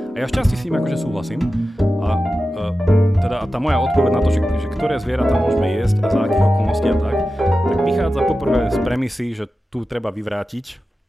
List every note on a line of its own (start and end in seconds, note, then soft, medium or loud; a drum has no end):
0.00 0.38 F#3 medium
0.00 0.38 G#3 medium
0.00 0.38 B3 medium
0.00 0.39 C#4 medium
0.00 0.39 D#4 medium
0.33 0.44 C#3 loud
0.44 0.60 B2 medium
0.70 1.45 E3 medium
0.70 1.46 G3 medium
0.70 1.46 A#3 medium
0.70 1.46 C#4 medium
0.70 1.46 D#4 medium
1.41 1.51 B2 loud
1.53 1.62 A#2 medium
1.78 2.05 G2 medium
1.78 2.53 A#3 medium
1.78 2.54 D4 medium
1.78 2.54 D#4 medium
1.78 2.54 G4 medium
2.06 2.32 F2 medium
2.06 2.24 G5 medium
2.25 2.34 F5 medium
2.32 2.59 D#2 medium
2.38 2.76 D#5 medium
2.60 2.87 F2 medium
2.80 3.13 D5 medium
2.87 3.14 G2 medium
2.87 3.02 A#3 medium
2.87 3.02 D4 medium
2.87 3.02 F4 medium
2.87 3.03 A4 medium
3.14 3.30 F2 medium
3.14 3.32 F5 medium
3.31 muted upright bass stroke soft
3.41 3.57 C2 loud
3.57 muted upright bass stroke soft
3.68 3.93 E2 loud
3.68 3.86 G5 loud
3.86 3.96 F5 medium
3.94 4.21 F2 loud
3.94 4.71 G#3 medium
3.94 4.71 C4 medium
3.94 4.71 D#4 medium
3.94 4.71 G4 medium
3.94 4.37 D#5 medium
4.22 4.48 D#2 medium
4.42 4.76 D5 medium
4.49 4.75 D2 medium
4.76 5.02 C2 medium
4.76 4.88 F5 loud
5.03 5.30 C#2 medium
5.19 5.29 G#3 medium
5.19 5.29 B3 medium
5.19 5.30 D#4 medium
5.19 5.23 E4 medium
5.24 5.33 E4 medium
5.24 5.33 B4 medium
5.24 5.33 C#5 medium
5.24 5.33 E5 medium
5.31 5.56 E2 medium
5.31 5.58 G#5 loud
5.35 5.58 G#4 medium
5.35 5.58 C#5 medium
5.35 5.59 E5 medium
5.46 5.56 G#3 medium
5.46 5.56 A#3 medium
5.46 5.57 C#4 medium
5.46 5.57 E4 medium
5.57 5.84 F#2 medium
5.57 6.00 F#5 medium
5.61 6.00 F#4 medium
5.61 6.00 A#4 medium
5.61 6.00 C#5 medium
5.84 6.10 G#2 medium
6.03 6.13 E4 medium
6.03 6.13 A#4 medium
6.03 6.12 C#5 medium
6.03 6.13 E5 medium
6.10 6.36 G#2 medium
6.10 6.27 G3 medium
6.10 6.27 A#3 medium
6.10 6.27 C4 medium
6.10 6.27 D4 medium
6.29 6.40 G4 medium
6.29 6.40 D5 medium
6.29 6.40 D#5 medium
6.29 6.39 G5 medium
6.37 6.64 G2 medium
6.37 6.65 D#5 medium
6.37 6.65 A#5 medium
6.41 6.66 A#4 medium
6.41 6.66 G5 medium
6.65 6.91 D#2 medium
6.65 7.08 G#4 medium
6.65 7.08 D5 medium
6.65 7.08 G#5 medium
6.69 7.08 D#5 medium
6.82 6.92 G3 medium
6.82 6.92 A#3 medium
6.82 6.92 C4 medium
6.82 6.93 D#4 medium
6.92 7.19 D2 medium
7.12 7.21 G4 medium
7.12 7.21 D5 medium
7.12 7.21 D#5 medium
7.12 7.21 G5 medium
7.19 7.45 C#2 medium
7.39 7.49 G4 medium
7.39 7.49 B4 medium
7.39 7.48 C#5 medium
7.39 7.48 G5 medium
7.46 7.73 F2 medium
7.52 7.75 A#4 medium
7.52 7.75 A#5 loud
7.63 7.99 G3 medium
7.63 8.00 G#3 medium
7.63 8.00 B3 medium
7.63 8.00 F4 medium
7.73 8.00 F2 medium
7.78 8.17 G#4 medium
7.78 8.17 C#5 medium
7.78 8.17 F5 medium
7.78 8.17 G#5 medium
8.00 8.27 C#2 medium
8.19 8.26 G4 medium
8.19 8.25 B4 medium
8.19 8.25 C#5 medium
8.19 8.25 G5 medium
8.28 8.54 C2 medium
8.45 8.55 G3 medium
8.45 8.55 A#3 medium
8.45 8.55 D4 medium
8.45 8.56 D#4 loud
8.55 8.81 A#1 medium
8.55 8.96 F5 medium
8.71 8.81 G3 medium
8.71 8.82 A#3 medium
8.71 8.82 D4 medium
8.71 8.82 F4 medium
8.82 8.96 C2 medium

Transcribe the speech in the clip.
A ja šťastí s ním akože súhlasím. A uh, teda a tá moja odpoveď na to, že, že ktoré zvieratá môžeme jesť a za akých okolností a tak, tak vychádza poprvé z premisy, že tu treba vyvrátiť,